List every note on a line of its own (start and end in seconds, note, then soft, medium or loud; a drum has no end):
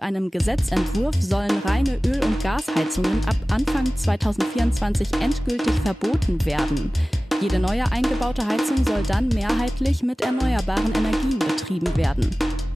0.40 1.12 F1 loud
0.40 kick loud
0.40 closed hi-hat medium
0.58 kick medium
0.58 closed hi-hat medium
0.68 closed hi-hat soft
0.77 snare loud
0.77 closed hi-hat medium
0.86 closed hi-hat soft
0.95 closed hi-hat medium
1.13 1.22 F2 medium
1.13 closed hi-hat medium
1.31 kick medium
1.31 closed hi-hat medium
1.49 snare loud
1.49 closed hi-hat medium
1.67 1.84 C2 medium
1.67 snare soft
1.67 closed hi-hat medium
1.86 2.57 F1 loud
1.86 closed hi-hat medium
2.04 kick medium
2.04 closed hi-hat medium
2.14 closed hi-hat soft
2.22 snare loud
2.22 closed hi-hat medium
2.32 snare soft
2.40 closed hi-hat medium
2.59 closed hi-hat medium
2.68 snare medium
2.77 snare loud
2.77 closed hi-hat medium
2.86 snare soft
2.95 3.04 D#1 medium
2.95 closed hi-hat medium
3.04 snare loud
3.04 closed hi-hat medium
3.13 3.29 G#1 loud
3.13 snare soft
3.23 closed hi-hat medium
3.31 4.03 F1 medium
3.31 kick loud
3.31 closed hi-hat medium
3.49 kick medium
3.49 closed hi-hat medium
3.59 closed hi-hat soft
3.67 snare loud
3.67 closed hi-hat medium
3.77 closed hi-hat soft
3.86 closed hi-hat medium
4.04 4.13 F2 medium
4.04 closed hi-hat medium
4.22 kick medium
4.22 closed hi-hat medium
4.40 snare loud
4.40 closed hi-hat medium
4.58 4.75 C2 medium
4.58 snare soft
4.58 closed hi-hat medium
4.77 5.48 F1 medium
4.77 closed hi-hat medium
4.95 kick medium
4.95 closed hi-hat medium
5.05 closed hi-hat soft
5.13 snare loud
5.13 closed hi-hat medium
5.23 snare soft
5.31 closed hi-hat medium
5.50 closed hi-hat medium
5.59 snare medium
5.68 5.76 C2 medium
5.68 snare loud
5.68 closed hi-hat medium
5.77 5.85 G#1 loud
5.77 kick medium
5.86 closed hi-hat medium
6.04 snare soft
6.04 closed hi-hat medium
6.14 kick loud
6.22 6.94 D#1 loud
6.22 kick loud
6.22 closed hi-hat medium
6.40 kick medium
6.40 closed hi-hat medium
6.50 closed hi-hat soft
6.59 snare loud
6.59 closed hi-hat medium
6.68 closed hi-hat soft
6.77 closed hi-hat medium
6.95 7.04 D#2 medium
6.95 closed hi-hat medium
7.13 kick medium
7.13 closed hi-hat medium
7.31 snare loud
7.31 closed hi-hat medium
7.49 7.66 A#1 medium
7.49 snare soft
7.49 closed hi-hat medium
7.68 8.39 D#1 loud
7.68 closed hi-hat medium
7.86 kick medium
7.86 closed hi-hat medium
7.96 closed hi-hat soft
8.04 snare loud
8.04 closed hi-hat medium
8.14 snare soft
8.22 closed hi-hat medium
8.40 closed hi-hat medium
8.50 snare medium
8.59 snare loud
8.59 closed hi-hat medium
8.68 snare soft
8.77 8.85 C#2 medium
8.77 closed hi-hat medium
8.87 snare loud
8.87 closed hi-hat medium
8.95 9.12 F#1 loud
8.95 snare soft
9.05 closed hi-hat medium
9.13 9.84 D#1 loud
9.13 kick loud
9.13 closed hi-hat medium
9.31 kick medium
9.31 closed hi-hat medium
9.41 closed hi-hat soft
9.49 snare loud
9.49 closed hi-hat medium
9.59 closed hi-hat soft
9.68 closed hi-hat medium
9.86 9.95 D#2 medium
9.86 closed hi-hat medium
10.22 snare loud
10.22 closed hi-hat medium
10.40 10.57 A#1 medium
10.40 snare soft
10.40 closed hi-hat medium
10.59 11.30 D#1 loud
10.59 closed hi-hat medium
10.77 snare loud
10.77 closed hi-hat medium
10.86 closed hi-hat soft
10.95 snare loud
10.95 closed hi-hat medium
11.05 snare soft
11.13 snare loud
11.13 closed hi-hat medium
11.23 closed hi-hat soft
11.31 closed hi-hat medium
11.41 snare loud
11.41 closed hi-hat medium
11.49 snare loud
11.49 closed hi-hat medium
11.59 closed hi-hat medium
11.86 12.02 D#1 medium
11.86 snare soft
11.86 closed hi-hat medium
11.96 kick medium
12.04 12.75 F1 loud
12.04 kick loud
12.04 closed hi-hat medium
12.22 kick medium
12.22 closed hi-hat medium
12.32 closed hi-hat soft
12.41 snare loud
12.41 closed hi-hat medium
12.50 closed hi-hat soft
12.59 closed hi-hat medium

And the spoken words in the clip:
einem Gesetzentwurf sollen reine Öl- und Gasheizungen ab Anfang 2024 endgültig verboten werden. Jede neue eingebaute Heizung soll dann mehrheitlich mit erneuerbaren Energien betrieben werden.